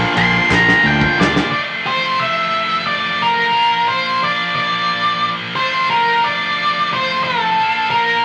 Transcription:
Already playing: overdriven electric guitar A#2 D3 A#3 D4 F4, distorted electric guitar F3 A#3 D4
0.14 picked electric bass A#1, overdriven electric guitar A#2 D3 A#3 D4 F4, distorted electric guitar F3 A#3 D4, lead electric guitar C6, ride
0.19 clap
0.36 clap
0.49 picked electric bass A#1, overdriven electric guitar A#2 D3 A#3 D4 F4, distorted electric guitar F3 A#3 D4, kick, snare, clap
0.54 lead electric guitar A#5
0.68 snare
0.83 picked electric bass D2, overdriven electric guitar A#2 D3 A#3 D4 F4, distorted electric guitar F3 A#3 D4, lead electric guitar G5, clap
1.01 kick
1.17 picked electric bass C#2, overdriven electric guitar A#2 D3 A#3 D4 F4, distorted electric guitar F3 A#3 D4, lead electric guitar D5, snare
1.36 snare
1.51 distorted electric guitar F3 A3 D4, lead electric guitar D5
1.87 lead electric guitar C5
2.20 lead electric guitar E5
2.87 lead electric guitar D5
3.22 lead electric guitar A#4
3.53 distorted electric guitar F3 A#3 D4
3.88 lead electric guitar C5
4.23 lead electric guitar D5
4.56 lead electric guitar D5
5.56 distorted electric guitar F3 A3, lead electric guitar C5
5.60 distorted electric guitar D4
5.90 lead electric guitar A#4
6.24 lead electric guitar D5
6.93 lead electric guitar C5
7.24 lead electric guitar A4
7.59 distorted electric guitar F3 A#3
7.64 distorted electric guitar D4
7.91 lead electric guitar A#4

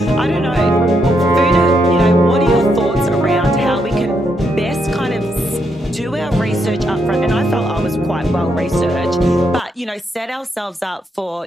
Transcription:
Already playing: euphonium D#4, woodwind section C5 D#5
0.05 tuba D#2, trombone section G#3, cornet G#4, concert bass drum, snare
0.23 french horn section D#4 G#4 C5
0.30 trombone section F3, cornet F4
0.38 trombone section G3, french horn section D#4 G#4 C5, cornet G4
0.54 tuba F2, trombone section G#3, euphonium F4, cornet G#4, woodwind section C#5 F5, concert bass drum, snare
0.72 french horn section F4 G#4 C#5
0.78 trombone section A#3, cornet A#4
0.85 trombone section G#3, french horn section F4 G#4 C#5, cornet G#4, snare
1.02 tuba F2, trombone section F3, cornet F4, euphonium G#4, concert bass drum, snare
1.19 french horn section F4 G#4 C#5, snare
1.34 french horn section F4 G#4 C#5, snare
1.49 tuba F2, euphonium F4, concert bass drum, snare
1.66 french horn section F4 G#4 C#5, snare
1.83 french horn section F4 G#4 C#5, snare
1.98 tuba F2, euphonium G#4, concert bass drum, snare
2.14 french horn section F4 G#4 C#5
2.30 trombone section C#4, french horn section F4 G#4 C#5, cornet C#5
2.46 tuba C#2, trombone section A#3, euphonium G4, cornet A#4, woodwind section C#5 F5, concert bass drum, snare, crash
2.63 trombone section G#3, french horn section F4 G#4 C#5, cornet G#4
2.78 trombone section C#4, french horn section F4 G#4 C#5, cornet C#5, snare
2.94 tuba G#1, trombone section C#4, euphonium F4, cornet C#5, concert bass drum, snare
3.11 french horn section F4 G#4 C#5, snare
3.18 trombone section D#4, cornet D#5
3.27 trombone section F4, french horn section F4 G#4 C#5, cornet F5, snare
3.43 tuba C#2, euphonium C#4, trombone section C#4, woodwind section A#4, cornet C#5, concert bass drum, snare
3.58 trombone section C4, french horn section F4 A#4 C#5, cornet C5, snare
3.74 trombone section A#3, french horn section F4 A#4 C#5, cornet A#4, snare
3.90 tuba C#2, trombone section G#3, euphonium F4, cornet G#4, concert bass drum, snare
4.07 trombone section G3, french horn section F4 A#4 C#5, cornet G4
4.23 trombone section F3, cornet F4, french horn section F4 A#4 C#5
4.38 tuba D#2, trombone section G3, euphonium G4, cornet G4, woodwind section A#4 D#5, concert bass drum, snare
4.55 french horn section D#4 A#4
4.71 french horn section D#4 A#4, snare
4.87 tuba A#1, concert bass drum, snare
5.04 french horn section D#4 A#4, snare
5.20 french horn section D#4 A#4, snare
5.36 tuba D#2, concert bass drum, snare
5.53 french horn section D#4 A#4
5.69 french horn section D#4 A#4
5.84 tuba A#1, concert bass drum, snare
6.01 french horn section D#4 A#4
6.15 trombone section G#3, french horn section D#4 A#4, cornet G#4
6.31 tuba G#2, trombone section F3, cornet F4, euphonium F4, woodwind section C5 D#5, concert bass drum, snare, crash
6.47 trombone section D#3, cornet D#4, french horn section D#4 G#4 C5
6.63 trombone section G#3, french horn section D#4 G#4 C5, cornet G#4, snare
6.79 tuba D#2, trombone section G#3, cornet G#4, concert bass drum, snare
6.95 french horn section D#4 G#4 C5, snare
7.02 trombone section A#3, cornet A#4
7.10 trombone section C4, french horn section D#4 G#4 C5, cornet C5, snare
7.26 tuba G#2, trombone section G#3, cornet G#4, concert bass drum, snare
7.44 french horn section D#4 G#4 C5, snare
7.51 trombone section A#3, cornet A#4
7.59 trombone section G#3, french horn section D#4 G#4 C5, cornet G#4, snare
7.75 tuba D#2, trombone section G#3, euphonium D#4, cornet G#4, concert bass drum, snare
7.92 french horn section D#4 G#4 C5
7.97 trombone section F3, cornet F4
8.06 trombone section G3, french horn section D#4 G#4 C5, cornet G4
8.22 tuba F2, trombone section G#3, euphonium C#4, woodwind section G#4 C#5, cornet G#4, concert bass drum, snare
8.40 french horn section F4 G#4 C#5
8.47 trombone section A#3, cornet A#4
8.54 trombone section G#3, french horn section F4 G#4 C#5, cornet G#4, snare
8.71 tuba F2, trombone section F3, cornet F4, euphonium F4, concert bass drum, snare
8.88 french horn section F4 G#4 C#5, snare
9.04 french horn section F4 G#4 C#5, snare
9.20 tuba F2, concert bass drum, snare
9.36 french horn section F4 G#4 C#5, snare
9.52 french horn section F4 G#4 C#5, snare

